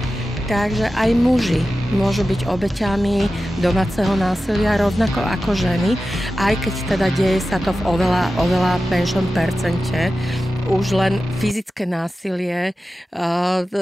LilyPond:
<<
  \new Staff \with { instrumentName = "Overdriven electric guitar" } { \clef bass \time 4/4 \key b \minor \tempo 4 = 85 r1 | r16 e,8 e,8. a,16 e,16 e,16 e,8 eis,8. c16 e,16 | eis,16 b,16 ais,16 b,16 eis,8 c8 e,16 c16 e,8 g,8 ais,8 | <b,, fis, b, fis d'>1 | }
  \new Staff \with { instrumentName = "Distorted electric guitar" } { \clef bass \time 4/4 \key b \minor b,,8 c,16 b,,16 b,,8 e,8. b,,4 c,16 b,,8 | r16 e,8 e,8. a,16 e,16 e,16 e,8 eis,8. c16 e,16 | eis,16 b,16 ais,16 b,16 eis,8 c8 e,16 c16 e,8 g,8 ais,8 | <b,, fis, b,>1 | }
  \new Staff \with { instrumentName = "Distorted electric guitar" } { \clef bass \time 4/4 \key b \minor b,,8 c,16 b,,16 b,,8 e,8. b,,4 c,16 b,,8 | r16 e,8 e,8. a,16 e,16 e,16 e,8 eis,8. c16 e,16 | eis,16 b,16 ais,16 b,16 eis,8 c8 e,16 c16 e,8 g,8 ais,8 | <b,, fis, b,>1 | }
  \new Staff \with { instrumentName = "Fingered electric bass" } { \clef bass \time 4/4 \key b \minor b,,,8 c,,16 b,,,16 b,,,8 e,,8. b,,,4 c,,16 b,,,8 | r16 e,,8 e,,8. a,,16 e,,16 e,,16 e,,8 eis,,8. c,16 e,,16 | eis,,16 b,,16 ais,,16 b,,16 eis,,8 c,8 e,,16 c,16 e,,8 g,,8 ais,,8 | b,,,1 | }
  \new DrumStaff \with { instrumentName = "Drums" } \drummode { \time 4/4 <hho bd>8 bd16 sn16 hho8 bd8 <hho sn>16 bd8. hho16 bd8. | <hho bd>8. <bd sn>16 hho8 bd8 <hho sn>8. bd16 hho8 bd8 | <hho bd>16 bd8. <hho bd>8 bd8 sn8 sn8 toml16 toml16 tomfh16 sn16 | <hho bd>4 r4 r4 r4 | }
>>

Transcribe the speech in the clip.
Takže aj muži môžu byť obeťami domáceho násilia rovnako ako ženy, aj keď teda deje sa to v oveľa, oveľa menšom percente. Už len fyzické násilie eh,